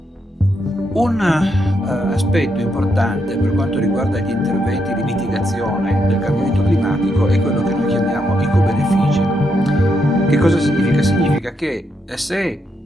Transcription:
0.41 G2 G3
0.51 D4
0.66 D3
0.79 G3
0.91 G2
1.03 G2
1.16 G5
1.28 D3
1.41 G3
1.52 G2 A#3
1.66 G2
1.91 D3
2.03 G3
2.16 G2
2.28 G2
2.53 D3
2.66 G3
2.78 G2
2.91 G2
3.16 D3
3.28 G3
3.40 G2
3.53 G2
3.78 D3
3.90 G3
4.03 G2
4.15 G2
4.41 D3
4.53 G3
4.66 G2
4.78 G2
5.03 D3
5.15 G3
5.28 G2
5.40 G2
5.66 D3
5.78 G3
5.91 G2
6.03 G2
6.28 D3
6.41 G3
6.53 G2
6.66 G2
6.91 D3
7.03 G3
7.16 G2
7.28 G2
7.53 D3
7.66 G3
7.78 A#3
7.91 A#2
8.16 A#3
8.28 G2
8.41 D3
8.53 G2
8.78 D3
8.91 G3
9.03 D3
9.16 G2
9.41 D3
9.53 G3
9.66 D3
9.78 G2
10.03 D3
10.16 G3
10.28 D3
10.41 G2
10.66 D3
10.78 G3
10.91 D3
11.03 G2
11.28 D3

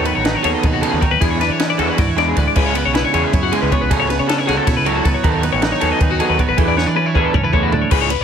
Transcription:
Already playing: D#2 D#3 F#3 D#4 A4
0.05 B3 B4, muted overdriven electric guitar stroke, ride
0.15 A1 C#5
0.24 D#4 B4, muted overdriven electric guitar stroke, snare, ride
0.35 C#5
0.44 D#2 F#3 B3 F#4 G#4 A4 C#5, ride
0.54 D#5
0.63 D#2 B2 B4, muted overdriven electric guitar stroke, kick, ride
0.73 F#4
0.82 C#3 F#3 B3 F#4 G#4 A4, ride
0.92 D#2 B4
1.01 D#3 C#5, muted overdriven electric guitar stroke, kick, ride
1.11 D#2 B4
1.21 E2 E3 B3 D4 G#4, kick, ride
1.30 C#5
1.40 D4 B4, muted overdriven electric guitar stroke, snare, ride
1.49 E3 C#5
1.59 C#4 B4, muted overdriven electric guitar stroke, snare, ride
1.68 E4 D5
1.79 E2 E3 B3 D4 F#4 G#4 A4, ride
1.89 B4
1.98 G#2 E4 D5, muted overdriven electric guitar stroke, kick, snare, ride
2.08 E2 C#5
2.16 E3 G#3 B3 D4 G#4 D5, snare, ride
2.28 G#4
2.36 D2 D4 B4, muted overdriven electric guitar stroke, kick, ride
2.48 D5
2.55 C#2 C#3 G#3 C#4 E4 G#4 B4, kick, crash
2.66 C#5
2.74 B3 B4, muted overdriven electric guitar stroke, ride
2.85 B1 C#5
2.94 E4 B4, muted overdriven electric guitar stroke, snare, ride
3.05 C#5
3.14 E2 G#3 C#4 E4 G#4 C#5, ride
3.24 E5
3.33 F#2 E4 C#5, muted overdriven electric guitar stroke, kick, ride
3.43 F#4
3.52 G#3 C#4 E4 G#4, ride
3.62 C#2 B4
3.72 B3 C#5, muted overdriven electric guitar stroke, kick, ride
3.81 B1 B4
3.90 C#2 C#3 F#3 C#4 F#4 G#4 A4, kick, ride
4.00 C#5
4.10 B3 B4, muted overdriven electric guitar stroke, snare, ride
4.19 C#3 C#5
4.27 C#4 A4, muted overdriven electric guitar stroke, snare, ride
4.38 E4 C#5
4.47 C#2 F#3 C#4 F#4 G#4 A4, snare, ride
4.57 A4
4.67 B2 E4 C#5, muted overdriven electric guitar stroke, kick, snare, ride
4.77 C#2 B4
4.86 F#3 C#4 F#4 A4 C#5, ride
4.95 F#4
5.05 C#2 B3 A4, muted overdriven electric guitar stroke, kick, ride
5.14 C#5
5.23 D#2 D#3 F#3 B3 F#4 A4 B4, kick, ride
5.34 C#5
5.43 B3 B4, muted overdriven electric guitar stroke, ride
5.53 A1 C#5
5.62 D#4 B4, muted overdriven electric guitar stroke, snare, ride
5.72 C#5
5.80 D#2 F#3 B3 F#4 G#4 A4 C#5, ride
5.92 D#5
6.00 D#2 D#4 B4, muted overdriven electric guitar stroke, kick, ride
6.10 F#4
6.20 F#3 B3 F#4 G#4 A4, ride
6.29 D#2 B4
6.39 B3 C#5, muted overdriven electric guitar stroke, kick, ride
6.48 A1 B4
6.57 E2 E3 B3 D4 G#4 A4 B4, kick, ride
6.68 D5
6.76 B3 C#5, muted overdriven electric guitar stroke, snare
6.86 E3 D4 D5
6.95 C#4 B4, muted overdriven electric guitar stroke
7.06 E4 C#5
7.15 E2 B3 D4 G#4 A4 B4, kick
7.25 A4
7.33 G#2 C#4 C#5, muted overdriven electric guitar stroke, kick, mid tom
7.44 E2 E4 B4
7.53 A3 B3 D4 G#4 B4 C#5, kick
7.63 F#4
7.72 D2 D4 A4, muted overdriven electric guitar stroke, floor tom
7.82 C#5
7.91 C#2 G#3 C#4 E4 G#4 B4, kick, crash
8.01 C#5
8.10 B4, muted overdriven electric guitar stroke, ride
8.20 B1

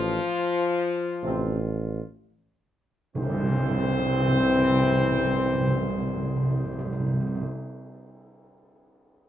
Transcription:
Already playing: A1 F3 F4
1.23 A1 C3 C4
3.15 C2 C3 E3 C4 C5, tam-tam
3.22 C3
3.29 C3
3.36 C3
3.43 C3
3.50 C3
3.57 C3
3.64 C3
3.71 C3
3.78 C3
3.85 C3
3.92 C3
3.99 C3
4.07 C3
4.14 C3
4.21 C3
4.28 C3
4.35 C3
4.41 C3
4.49 C3
4.55 C3
4.62 C3
4.70 C3
4.77 C3
4.84 C3
4.91 C3
4.97 C3
5.04 C3
5.11 C3
5.18 C3
5.25 C3
5.33 C3
5.39 C3
5.47 C3
5.53 C3
5.60 C3
5.67 C3
5.75 C3
5.81 C3
5.89 C3
5.96 C3
6.03 C3
6.09 C3
6.16 C3
6.23 C3
6.29 C3
6.36 C3
6.43 C3
6.50 C3
6.58 C3
6.65 C3
6.72 C3
6.79 C3
6.86 C3
6.93 C3
7.00 C3
7.06 C3
7.13 C3
7.21 C3
7.28 C3
7.35 C3
7.42 C3

